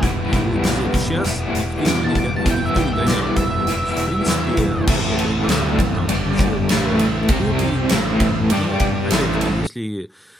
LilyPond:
<<
  \new Staff \with { instrumentName = "Lead electric guitar" } { \time 4/4 \key a \minor \tempo 4 = 99 r2. d'''16 a''16 d'''16 a''16 | g''16 e''16 g''16 e''16 d''8 e''2~ e''8 | r1 | r1 | }
  \new Staff \with { instrumentName = "Tonewheel organ" } { \time 4/4 \key a \minor <b e' g'>8 <b e' g'>4. r2 | <b e' a'>8 <b e' a'>4. r2 | <c' e' a'>8 <c' e' a'>4. <d' g' d''>4 <e' a' c''>4 | <c' g' c''>8 <c' g' c''>8 <e' a' c''>4 <d' g' d''>4 <e' a' c''>4 | }
  \new Staff \with { instrumentName = "Overdriven electric guitar" } { \clef bass \time 4/4 \key a \minor <e g b e'>2 <e g b e'>2 | <e g b e'>2 <e g b e'>2 | <a, e a>4 <d a d'>8 <a, e>8 <g, d g>4 <a, e a>4 | <c g c'>4 <a, e a>4 <g d' g'>4 <a, e a>4 | }
  \new Staff \with { instrumentName = "Picked electric bass" } { \clef bass \time 4/4 \key a \minor e,,8 b,,8 b,,8 e,,8 e,,8 e,,8 e,8 e,,8 | e,,8 b,,8 b,,8 e,,8 e,,8 e,,8 e,8 e,,8 | a,,4 d,8 a,,8 g,,4 a,,4 | c,4 a,,4 g,4 a,,4 | }
  \new DrumStaff \with { instrumentName = "Drums" } \drummode { \time 4/4 <hh bd>8 <hh bd>8 <hh sn>8 <hh bd>8 hh8 hh8 <hh sn>8 <hh bd>8 | <hh bd>8 <hh bd>8 <hh sn>8 <hh bd>8 hh8 hh8 <hh sn>8 <hh bd>8 | <cymc bd>8 cymr8 <cymr sn>8 <bd cymr>8 cymr8 <bd cymr>8 <cymr sn>8 cymr8 | <bd cymr>8 cymr8 <cymr sn>8 <bd cymr>8 cymr8 <bd cymr>8 <cymr sn>8 cymr8 | }
>>